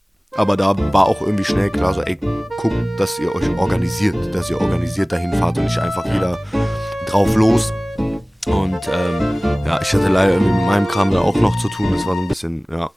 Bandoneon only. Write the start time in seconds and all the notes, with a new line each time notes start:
0.33 C5
0.57 D5
0.81 E5
1.05 D5
1.77 F5
2.03 E5
2.26 D5
2.50 A#4
4.16 C5
4.41 D5
4.98 E5
5.11 F5
5.47 G5
5.58 E5
6.32 D5
6.54 C#5
8.72 A4 C5
8.86 A#4 D5
9.19 C5 E5
9.43 D5 F5
9.68 C5 E5
9.93 A4 D5
10.17 F4 A#4